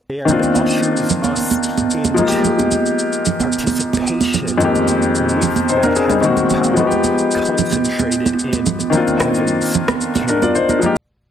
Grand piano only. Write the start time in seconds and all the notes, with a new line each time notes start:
0.25 D#3 A#3 C4
0.31 D4 F4
2.14 F3 G#3 A#3
2.20 D#4 F4
2.28 G4
4.57 F2 D#3 G#3
4.62 A#3 C4 G4
5.69 D#4 C5
5.83 D4 A#4
5.96 C4 G#4
6.10 G3 D#4
6.21 D#3 G#3 A#3 C4 F#4
6.74 F3 G#3 B3
6.79 D#4 F#4
6.87 G4
8.90 D#3 A#3 C4
8.95 D4 F4
10.29 D4 A#4
10.43 F4 D5
10.55 D#4 C5
10.69 D4 A#4
10.79 F3 G#3 A#3
10.84 D#4 G4